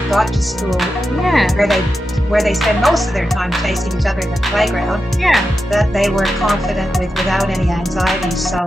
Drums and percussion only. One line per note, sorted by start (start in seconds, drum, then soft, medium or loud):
0.13 open hi-hat medium
0.13 low woodblock soft
0.27 closed hi-hat soft
0.36 kick loud
0.58 open hi-hat medium
0.73 kick medium
0.73 closed hi-hat soft
0.81 clap loud
0.95 low woodblock medium
1.04 open hi-hat medium
1.18 low woodblock soft
1.49 kick loud
1.49 open hi-hat medium
1.72 clap loud
1.86 kick loud
1.95 open hi-hat medium
2.09 closed hi-hat soft
2.17 kick loud
2.40 open hi-hat medium
2.54 closed hi-hat soft
2.62 clap loud
2.77 low woodblock medium
2.85 clap medium
2.85 open hi-hat medium
3.00 low woodblock soft
3.31 kick loud
3.31 open hi-hat medium
3.31 low woodblock medium
3.54 clap loud
3.76 open hi-hat medium
3.76 low woodblock soft
3.91 closed hi-hat soft
3.99 kick loud
4.22 open hi-hat medium
4.36 kick medium
4.36 closed hi-hat soft
4.45 clap loud
4.59 low woodblock medium
4.67 open hi-hat medium
4.82 low woodblock medium
5.13 kick loud
5.13 open hi-hat medium
5.35 clap loud
5.50 kick loud
5.58 open hi-hat medium
5.73 closed hi-hat soft
5.81 kick loud
6.04 open hi-hat medium
6.18 closed hi-hat soft
6.26 clap loud
6.41 low woodblock medium
6.49 clap medium
6.49 open hi-hat medium
6.64 low woodblock medium
6.95 kick loud
6.95 open hi-hat medium
6.95 low woodblock medium
7.18 clap loud
7.40 open hi-hat medium
7.40 low woodblock soft
7.55 closed hi-hat soft
7.63 kick loud
7.86 open hi-hat medium
8.00 kick medium
8.00 closed hi-hat soft
8.08 clap loud
8.23 closed hi-hat soft
8.23 low woodblock medium
8.31 open hi-hat medium
8.45 low woodblock medium